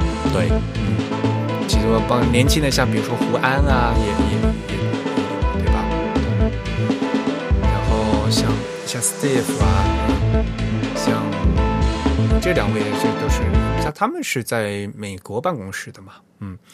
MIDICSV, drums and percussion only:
0, 0, Header, 1, 2, 480
1, 0, Start_track
1, 0, Key_signature, 0, "minor"
1, 0, Tempo, 491803
1, 1690, Time_signature, 4, 2, 24, 8
1, 13559, End_track
2, 0, Start_track
2, 0, Title_t, "Drums"
2, 5, Note_on_c, 9, 46, 78
2, 9, Note_on_c, 9, 36, 82
2, 102, Note_off_c, 9, 46, 0
2, 107, Note_off_c, 9, 36, 0
2, 245, Note_on_c, 9, 38, 107
2, 252, Note_on_c, 9, 51, 90
2, 342, Note_off_c, 9, 38, 0
2, 350, Note_off_c, 9, 51, 0
2, 375, Note_on_c, 9, 38, 45
2, 473, Note_off_c, 9, 38, 0
2, 477, Note_on_c, 9, 36, 99
2, 483, Note_on_c, 9, 51, 73
2, 575, Note_off_c, 9, 36, 0
2, 581, Note_off_c, 9, 51, 0
2, 729, Note_on_c, 9, 51, 90
2, 827, Note_off_c, 9, 51, 0
2, 845, Note_on_c, 9, 51, 38
2, 942, Note_off_c, 9, 51, 0
2, 962, Note_on_c, 9, 38, 57
2, 964, Note_on_c, 9, 51, 72
2, 1060, Note_off_c, 9, 38, 0
2, 1061, Note_off_c, 9, 51, 0
2, 1081, Note_on_c, 9, 38, 48
2, 1179, Note_off_c, 9, 38, 0
2, 1206, Note_on_c, 9, 51, 76
2, 1209, Note_on_c, 9, 38, 105
2, 1304, Note_off_c, 9, 51, 0
2, 1306, Note_off_c, 9, 38, 0
2, 1451, Note_on_c, 9, 51, 62
2, 1549, Note_off_c, 9, 51, 0
2, 1570, Note_on_c, 9, 38, 42
2, 1667, Note_off_c, 9, 38, 0
2, 1678, Note_on_c, 9, 51, 81
2, 1687, Note_on_c, 9, 36, 115
2, 1776, Note_off_c, 9, 51, 0
2, 1785, Note_off_c, 9, 36, 0
2, 1931, Note_on_c, 9, 51, 68
2, 2029, Note_off_c, 9, 51, 0
2, 2164, Note_on_c, 9, 38, 116
2, 2167, Note_on_c, 9, 51, 83
2, 2261, Note_off_c, 9, 38, 0
2, 2265, Note_off_c, 9, 51, 0
2, 2411, Note_on_c, 9, 51, 68
2, 2412, Note_on_c, 9, 36, 97
2, 2508, Note_off_c, 9, 51, 0
2, 2509, Note_off_c, 9, 36, 0
2, 2539, Note_on_c, 9, 51, 44
2, 2636, Note_off_c, 9, 51, 0
2, 2648, Note_on_c, 9, 51, 89
2, 2745, Note_off_c, 9, 51, 0
2, 2895, Note_on_c, 9, 51, 77
2, 2896, Note_on_c, 9, 38, 53
2, 2993, Note_off_c, 9, 38, 0
2, 2993, Note_off_c, 9, 51, 0
2, 3019, Note_on_c, 9, 51, 47
2, 3117, Note_off_c, 9, 51, 0
2, 3131, Note_on_c, 9, 38, 104
2, 3136, Note_on_c, 9, 51, 84
2, 3229, Note_off_c, 9, 38, 0
2, 3233, Note_off_c, 9, 51, 0
2, 3374, Note_on_c, 9, 51, 69
2, 3472, Note_off_c, 9, 51, 0
2, 3497, Note_on_c, 9, 36, 96
2, 3595, Note_off_c, 9, 36, 0
2, 3606, Note_on_c, 9, 51, 91
2, 3607, Note_on_c, 9, 36, 118
2, 3704, Note_off_c, 9, 51, 0
2, 3705, Note_off_c, 9, 36, 0
2, 3855, Note_on_c, 9, 36, 89
2, 3856, Note_on_c, 9, 46, 75
2, 3953, Note_off_c, 9, 36, 0
2, 3953, Note_off_c, 9, 46, 0
2, 4088, Note_on_c, 9, 51, 81
2, 4089, Note_on_c, 9, 38, 114
2, 4185, Note_off_c, 9, 51, 0
2, 4187, Note_off_c, 9, 38, 0
2, 4213, Note_on_c, 9, 38, 45
2, 4311, Note_off_c, 9, 38, 0
2, 4321, Note_on_c, 9, 51, 74
2, 4325, Note_on_c, 9, 36, 84
2, 4419, Note_off_c, 9, 51, 0
2, 4422, Note_off_c, 9, 36, 0
2, 4572, Note_on_c, 9, 51, 89
2, 4669, Note_off_c, 9, 51, 0
2, 4696, Note_on_c, 9, 51, 42
2, 4794, Note_off_c, 9, 51, 0
2, 4811, Note_on_c, 9, 38, 53
2, 4811, Note_on_c, 9, 51, 62
2, 4909, Note_off_c, 9, 38, 0
2, 4909, Note_off_c, 9, 51, 0
2, 4930, Note_on_c, 9, 38, 47
2, 5028, Note_off_c, 9, 38, 0
2, 5042, Note_on_c, 9, 51, 82
2, 5048, Note_on_c, 9, 38, 92
2, 5140, Note_off_c, 9, 51, 0
2, 5146, Note_off_c, 9, 38, 0
2, 5287, Note_on_c, 9, 51, 65
2, 5288, Note_on_c, 9, 36, 82
2, 5384, Note_off_c, 9, 51, 0
2, 5386, Note_off_c, 9, 36, 0
2, 5401, Note_on_c, 9, 51, 38
2, 5498, Note_off_c, 9, 51, 0
2, 5533, Note_on_c, 9, 51, 79
2, 5537, Note_on_c, 9, 36, 112
2, 5630, Note_off_c, 9, 51, 0
2, 5635, Note_off_c, 9, 36, 0
2, 5768, Note_on_c, 9, 51, 64
2, 5866, Note_off_c, 9, 51, 0
2, 6005, Note_on_c, 9, 51, 89
2, 6010, Note_on_c, 9, 38, 115
2, 6103, Note_off_c, 9, 51, 0
2, 6107, Note_off_c, 9, 38, 0
2, 6245, Note_on_c, 9, 36, 91
2, 6252, Note_on_c, 9, 51, 71
2, 6342, Note_off_c, 9, 36, 0
2, 6350, Note_off_c, 9, 51, 0
2, 6370, Note_on_c, 9, 51, 43
2, 6468, Note_off_c, 9, 51, 0
2, 6494, Note_on_c, 9, 51, 90
2, 6591, Note_off_c, 9, 51, 0
2, 6731, Note_on_c, 9, 38, 113
2, 6739, Note_on_c, 9, 51, 78
2, 6828, Note_off_c, 9, 38, 0
2, 6836, Note_off_c, 9, 51, 0
2, 6849, Note_on_c, 9, 38, 110
2, 6856, Note_on_c, 9, 51, 73
2, 6947, Note_off_c, 9, 38, 0
2, 6954, Note_off_c, 9, 51, 0
2, 6969, Note_on_c, 9, 38, 101
2, 6972, Note_on_c, 9, 51, 79
2, 7067, Note_off_c, 9, 38, 0
2, 7070, Note_off_c, 9, 51, 0
2, 7090, Note_on_c, 9, 51, 76
2, 7096, Note_on_c, 9, 38, 104
2, 7188, Note_off_c, 9, 51, 0
2, 7193, Note_off_c, 9, 38, 0
2, 7217, Note_on_c, 9, 51, 63
2, 7314, Note_off_c, 9, 51, 0
2, 7325, Note_on_c, 9, 36, 103
2, 7423, Note_off_c, 9, 36, 0
2, 7452, Note_on_c, 9, 36, 111
2, 7456, Note_on_c, 9, 51, 91
2, 7550, Note_off_c, 9, 36, 0
2, 7553, Note_off_c, 9, 51, 0
2, 7691, Note_on_c, 9, 36, 94
2, 7692, Note_on_c, 9, 46, 76
2, 7788, Note_off_c, 9, 36, 0
2, 7789, Note_off_c, 9, 46, 0
2, 7933, Note_on_c, 9, 38, 122
2, 7938, Note_on_c, 9, 51, 92
2, 8031, Note_off_c, 9, 38, 0
2, 8036, Note_off_c, 9, 51, 0
2, 8055, Note_on_c, 9, 38, 50
2, 8152, Note_off_c, 9, 38, 0
2, 8168, Note_on_c, 9, 38, 101
2, 8171, Note_on_c, 9, 51, 75
2, 8265, Note_off_c, 9, 38, 0
2, 8268, Note_off_c, 9, 51, 0
2, 8285, Note_on_c, 9, 38, 106
2, 8288, Note_on_c, 9, 51, 89
2, 8382, Note_off_c, 9, 38, 0
2, 8386, Note_off_c, 9, 51, 0
2, 9007, Note_on_c, 9, 38, 51
2, 9105, Note_off_c, 9, 38, 0
2, 9131, Note_on_c, 9, 38, 90
2, 9228, Note_off_c, 9, 38, 0
2, 9258, Note_on_c, 9, 38, 79
2, 9356, Note_off_c, 9, 38, 0
2, 9371, Note_on_c, 9, 49, 103
2, 9373, Note_on_c, 9, 51, 102
2, 9374, Note_on_c, 9, 36, 106
2, 9469, Note_off_c, 9, 49, 0
2, 9470, Note_off_c, 9, 51, 0
2, 9472, Note_off_c, 9, 36, 0
2, 9618, Note_on_c, 9, 51, 75
2, 9716, Note_off_c, 9, 51, 0
2, 9845, Note_on_c, 9, 38, 112
2, 9856, Note_on_c, 9, 51, 93
2, 9943, Note_off_c, 9, 38, 0
2, 9953, Note_off_c, 9, 51, 0
2, 10086, Note_on_c, 9, 36, 94
2, 10093, Note_on_c, 9, 51, 66
2, 10184, Note_off_c, 9, 36, 0
2, 10191, Note_off_c, 9, 51, 0
2, 10218, Note_on_c, 9, 51, 43
2, 10315, Note_off_c, 9, 51, 0
2, 10330, Note_on_c, 9, 51, 92
2, 10427, Note_off_c, 9, 51, 0
2, 10567, Note_on_c, 9, 38, 47
2, 10572, Note_on_c, 9, 51, 75
2, 10664, Note_off_c, 9, 38, 0
2, 10670, Note_off_c, 9, 51, 0
2, 10692, Note_on_c, 9, 51, 45
2, 10789, Note_off_c, 9, 51, 0
2, 10799, Note_on_c, 9, 51, 82
2, 10808, Note_on_c, 9, 38, 119
2, 10896, Note_off_c, 9, 51, 0
2, 10906, Note_off_c, 9, 38, 0
2, 11051, Note_on_c, 9, 51, 69
2, 11149, Note_off_c, 9, 51, 0
2, 11166, Note_on_c, 9, 36, 109
2, 11264, Note_off_c, 9, 36, 0
2, 11284, Note_on_c, 9, 36, 126
2, 11295, Note_on_c, 9, 51, 85
2, 11382, Note_off_c, 9, 36, 0
2, 11392, Note_off_c, 9, 51, 0
2, 11529, Note_on_c, 9, 36, 95
2, 11532, Note_on_c, 9, 46, 89
2, 11627, Note_off_c, 9, 36, 0
2, 11630, Note_off_c, 9, 46, 0
2, 11766, Note_on_c, 9, 51, 82
2, 11768, Note_on_c, 9, 38, 127
2, 11863, Note_off_c, 9, 51, 0
2, 11866, Note_off_c, 9, 38, 0
2, 11891, Note_on_c, 9, 38, 46
2, 11988, Note_off_c, 9, 38, 0
2, 12004, Note_on_c, 9, 51, 72
2, 12013, Note_on_c, 9, 36, 105
2, 12102, Note_off_c, 9, 51, 0
2, 12110, Note_off_c, 9, 36, 0
2, 12252, Note_on_c, 9, 51, 88
2, 12350, Note_off_c, 9, 51, 0
2, 12380, Note_on_c, 9, 51, 42
2, 12478, Note_off_c, 9, 51, 0
2, 12491, Note_on_c, 9, 38, 48
2, 12493, Note_on_c, 9, 51, 67
2, 12589, Note_off_c, 9, 38, 0
2, 12590, Note_off_c, 9, 51, 0
2, 12616, Note_on_c, 9, 38, 51
2, 12714, Note_off_c, 9, 38, 0
2, 12726, Note_on_c, 9, 38, 96
2, 12731, Note_on_c, 9, 51, 75
2, 12824, Note_off_c, 9, 38, 0
2, 12829, Note_off_c, 9, 51, 0
2, 12965, Note_on_c, 9, 36, 82
2, 12971, Note_on_c, 9, 51, 62
2, 13062, Note_off_c, 9, 36, 0
2, 13069, Note_off_c, 9, 51, 0
2, 13096, Note_on_c, 9, 51, 37
2, 13193, Note_off_c, 9, 51, 0
2, 13215, Note_on_c, 9, 36, 117
2, 13220, Note_on_c, 9, 51, 93
2, 13313, Note_off_c, 9, 36, 0
2, 13317, Note_off_c, 9, 51, 0
2, 13445, Note_on_c, 9, 51, 66
2, 13543, Note_off_c, 9, 51, 0
2, 13559, End_track
0, 0, End_of_file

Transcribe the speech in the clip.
对，嗯，几多帮年轻的，像比如说胡安啊，也也也也有，对吧？对。然后像像 Steve 啊，嗯，像这两位的这都是他他们是在美国办公室的嘛，嗯，